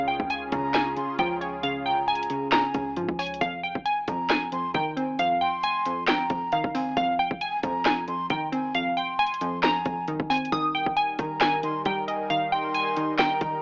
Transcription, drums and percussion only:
0.20 kick medium
0.30 closed hi-hat medium
0.52 kick loud
0.52 closed hi-hat medium
0.74 snare loud
0.74 clap loud
0.74 closed hi-hat medium
0.96 closed hi-hat medium
1.19 kick medium
1.19 closed hi-hat medium
1.41 closed hi-hat medium
1.63 closed hi-hat loud
2.08 closed hi-hat medium
2.15 closed hi-hat medium
2.23 closed hi-hat medium
2.30 closed hi-hat medium
2.52 snare loud
2.52 clap loud
2.52 closed hi-hat medium
2.74 kick loud
2.74 closed hi-hat medium
2.96 closed hi-hat medium
3.09 kick medium
3.19 closed hi-hat soft
3.19 open hi-hat medium
3.26 closed hi-hat medium
3.34 closed hi-hat medium
3.41 kick loud
3.41 closed hi-hat loud
3.75 kick medium
3.86 closed hi-hat medium
4.08 kick loud
4.08 closed hi-hat medium
4.30 snare loud
4.30 clap loud
4.30 closed hi-hat medium
4.52 closed hi-hat medium
4.74 kick loud
4.74 closed hi-hat medium
4.97 closed hi-hat medium
5.19 closed hi-hat medium
5.63 closed hi-hat medium
5.85 closed hi-hat medium
6.08 snare loud
6.08 clap loud
6.08 closed hi-hat medium
6.30 kick loud
6.30 closed hi-hat medium
6.52 closed hi-hat medium
6.64 kick loud
6.75 open hi-hat medium
6.97 kick loud
6.97 closed hi-hat loud
7.31 kick medium
7.41 closed hi-hat medium
7.63 kick loud
7.63 closed hi-hat medium
7.85 snare loud
7.85 clap loud
7.85 closed hi-hat medium
8.08 closed hi-hat medium
8.30 kick loud
8.30 closed hi-hat medium
8.53 closed hi-hat medium
8.75 closed hi-hat loud
9.19 closed hi-hat medium
9.26 closed hi-hat medium
9.34 closed hi-hat medium
9.41 closed hi-hat medium
9.63 snare loud
9.63 clap loud
9.63 closed hi-hat medium
9.85 kick loud
9.85 closed hi-hat medium
10.08 closed hi-hat medium
10.20 kick loud
10.30 closed hi-hat soft
10.30 open hi-hat medium
10.38 closed hi-hat medium
10.45 closed hi-hat medium
10.52 kick loud
10.52 closed hi-hat medium
10.86 kick medium
10.97 closed hi-hat medium
11.19 kick loud
11.19 closed hi-hat medium
11.41 snare loud
11.41 clap loud
11.41 closed hi-hat medium
11.63 closed hi-hat medium
11.85 kick medium
11.85 closed hi-hat medium
12.08 closed hi-hat medium
12.30 closed hi-hat loud
12.74 closed hi-hat medium
12.96 closed hi-hat medium
13.19 snare loud
13.19 clap loud
13.19 closed hi-hat medium
13.41 kick loud
13.41 closed hi-hat medium

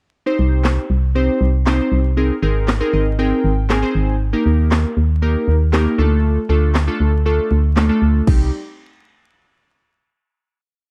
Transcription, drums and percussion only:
0.65 snare medium
0.65 clap loud
1.66 snare medium
1.66 clap loud
2.68 snare medium
2.68 clap loud
3.70 snare medium
3.70 clap loud
4.71 snare medium
4.71 clap loud
5.73 snare medium
5.73 clap loud
6.75 snare medium
6.75 clap loud
7.77 snare medium
7.77 clap loud
8.27 kick loud
8.27 crash medium

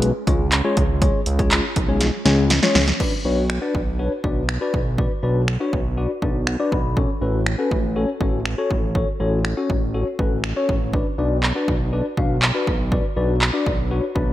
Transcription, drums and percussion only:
0.02 closed hi-hat loud
0.27 kick loud
0.27 closed hi-hat medium
0.52 clap loud
0.52 closed hi-hat loud
0.77 kick loud
0.77 closed hi-hat medium
1.02 kick loud
1.02 closed hi-hat loud
1.26 closed hi-hat medium
1.39 kick loud
1.39 closed hi-hat soft
1.51 clap loud
1.51 closed hi-hat loud
1.76 kick medium
1.76 closed hi-hat medium
2.01 snare medium
2.01 closed hi-hat loud
2.26 snare medium
2.26 closed hi-hat medium
2.50 snare loud
2.50 closed hi-hat loud
2.63 snare medium
2.75 snare loud
2.75 open hi-hat medium
2.88 snare loud
2.88 closed hi-hat medium
3.00 kick loud
3.00 crash medium
3.50 finger snap loud
3.75 kick medium
4.24 kick medium
4.49 finger snap loud
4.74 kick medium
4.98 kick loud
5.48 finger snap loud
5.73 kick medium
6.22 kick medium
6.47 finger snap loud
6.72 kick medium
6.97 kick loud
7.46 finger snap loud
7.71 kick medium
8.21 kick medium
8.46 finger snap loud
8.71 kick medium
8.95 kick loud
9.45 finger snap loud
9.70 kick medium
10.19 kick medium
10.44 finger snap loud
10.69 kick loud
10.94 kick loud
11.43 clap loud
11.68 kick medium
12.17 kick loud
12.42 clap loud
12.67 kick loud
12.92 kick loud
13.41 clap loud
13.66 kick medium
14.16 kick medium

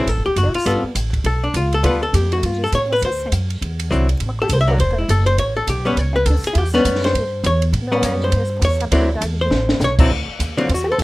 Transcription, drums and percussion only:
0.07 kick soft
0.07 ride medium
0.36 kick soft
0.36 hi-hat pedal medium
0.36 ride medium
0.54 ride soft
0.66 kick soft
0.66 ride medium
0.95 kick soft
0.95 hi-hat pedal medium
0.95 ride medium
1.13 kick soft
1.13 ride soft
1.24 kick soft
1.24 ride medium
1.54 kick soft
1.54 hi-hat pedal medium
1.54 ride medium
1.73 ride soft
1.84 kick soft
1.84 ride medium
2.14 kick soft
2.14 hi-hat pedal medium
2.14 ride medium
2.32 ride soft
2.43 kick soft
2.43 ride medium
2.72 kick soft
2.72 hi-hat pedal medium
2.72 ride medium
3.02 kick soft
3.02 ride medium
3.32 kick soft
3.32 hi-hat pedal medium
3.32 ride medium
3.50 ride soft
3.62 kick soft
3.62 ride medium
3.80 ride medium
3.91 kick soft
3.91 hi-hat pedal medium
4.09 ride medium
4.20 kick soft
4.20 ride medium
4.49 kick soft
4.49 hi-hat pedal medium
4.49 ride medium
4.79 kick soft
4.79 ride medium
5.09 kick soft
5.09 hi-hat pedal medium
5.09 ride medium
5.27 ride medium
5.38 kick soft
5.38 ride medium
5.67 kick soft
5.67 hi-hat pedal medium
5.67 ride medium
5.97 kick soft
5.97 ride medium
6.26 kick soft
6.26 hi-hat pedal medium
6.26 ride medium
6.44 ride medium
6.55 kick soft
6.55 ride medium
6.74 snare soft
6.85 kick soft
6.85 hi-hat pedal medium
6.85 ride medium
6.96 snare soft
7.04 snare soft
7.04 ride soft
7.15 kick soft
7.15 ride medium
7.44 kick soft
7.44 hi-hat pedal medium
7.44 ride medium
7.62 ride medium
7.73 kick soft
7.73 ride medium
8.03 kick soft
8.03 hi-hat pedal medium
8.03 ride medium
8.32 kick soft
8.32 ride medium
8.62 kick soft
8.62 hi-hat pedal medium
8.62 ride medium
8.80 ride medium
8.92 kick soft
8.92 ride medium
9.21 kick soft
9.21 hi-hat pedal medium
9.21 ride medium
9.51 snare medium
9.69 snare medium
9.80 snare medium
9.80 hi-hat pedal medium
9.99 kick medium
9.99 crash medium
10.10 kick soft
10.40 kick soft
10.40 hi-hat pedal medium
10.40 ride medium
10.58 ride soft
10.69 kick soft
10.69 ride medium
10.99 kick soft
10.99 hi-hat pedal medium
10.99 ride medium

